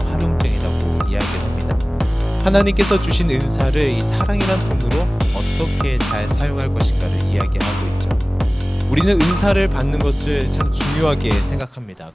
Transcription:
Already playing: E1
0.01 closed hi-hat
0.21 closed hi-hat
0.40 kick, closed hi-hat, crash
0.61 closed hi-hat
0.80 closed hi-hat
1.00 kick, closed hi-hat, high woodblock
1.06 closed hi-hat
1.21 snare, closed hi-hat
1.41 closed hi-hat
1.60 closed hi-hat
1.71 kick
1.80 closed hi-hat
2.00 A1, kick, closed hi-hat, crash
2.20 closed hi-hat
2.40 closed hi-hat
2.60 kick, closed hi-hat, high woodblock
2.66 closed hi-hat
2.81 snare, closed hi-hat
2.91 high woodblock
3.01 closed hi-hat
3.11 kick
3.21 closed hi-hat
3.40 closed hi-hat
3.60 kick, closed hi-hat, crash
3.81 closed hi-hat
4.01 closed hi-hat
4.20 kick, closed hi-hat, high woodblock
4.26 closed hi-hat
4.41 snare, closed hi-hat
4.61 closed hi-hat
4.71 kick
4.81 closed hi-hat
4.91 kick, snare
5.00 closed hi-hat
5.20 F#1, kick, closed hi-hat, crash
5.40 closed hi-hat
5.60 closed hi-hat
5.80 kick, closed hi-hat, high woodblock
5.86 closed hi-hat
6.00 snare, closed hi-hat
6.11 high woodblock
6.20 closed hi-hat
6.31 kick
6.40 closed hi-hat
6.60 closed hi-hat
6.80 kick, closed hi-hat, crash
7.00 closed hi-hat
7.20 closed hi-hat
7.40 kick, closed hi-hat, high woodblock
7.46 closed hi-hat
7.61 snare, closed hi-hat
7.80 closed hi-hat
8.01 closed hi-hat
8.11 kick
8.21 closed hi-hat
8.40 kick, closed hi-hat, crash
8.60 closed hi-hat
8.80 closed hi-hat
9.00 kick, closed hi-hat, high woodblock
9.06 closed hi-hat
9.20 snare, closed hi-hat
9.31 high woodblock
9.41 closed hi-hat
9.51 kick
9.61 closed hi-hat
9.81 closed hi-hat
10.01 kick, closed hi-hat, crash
10.21 closed hi-hat
10.41 closed hi-hat
10.61 kick, closed hi-hat, high woodblock
10.66 closed hi-hat
10.81 snare, closed hi-hat
11.01 closed hi-hat
11.21 closed hi-hat
11.31 kick, snare
11.41 closed hi-hat

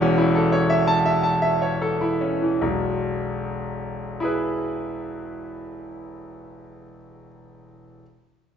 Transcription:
Already playing: E1 E2 E3
0.02 C#4
0.18 E4
0.35 A4
0.52 C#5
0.70 E5
0.87 A5
1.06 E5
1.23 A5
1.42 E5
1.62 C#5
1.82 A4
2.01 E4
2.21 C#4
2.42 E3
2.61 E1 B1
4.20 E4 G#4
4.24 B4

